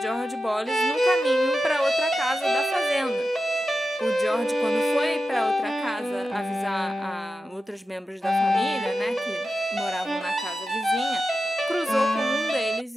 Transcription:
Already playing: G4
0.67 A4
0.96 B4
1.24 C5
1.54 D5
1.83 E5
2.12 F#5
2.43 G4 E5
2.74 D5
3.04 B4
3.35 E5
3.68 D5
4.01 C5
4.33 D4 B4
5.31 G4
5.65 D4
5.99 B3
6.31 G3
8.23 G3 G4
8.55 A4
8.85 B4
9.17 D5
9.46 E5
9.77 F#5
10.07 D4
10.23 A5
10.38 B5
10.69 A5
10.85 G5
10.99 F#5
11.29 E5
11.59 D5
11.88 A3 C#5
12.18 D5
12.49 E5

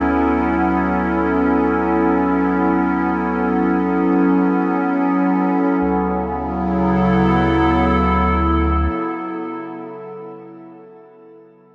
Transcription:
Already playing: D2 F#3 B3 C#4 E4 A4
5.81 D2 C#3
5.96 F#3
6.12 B3
6.26 E4
6.44 A4

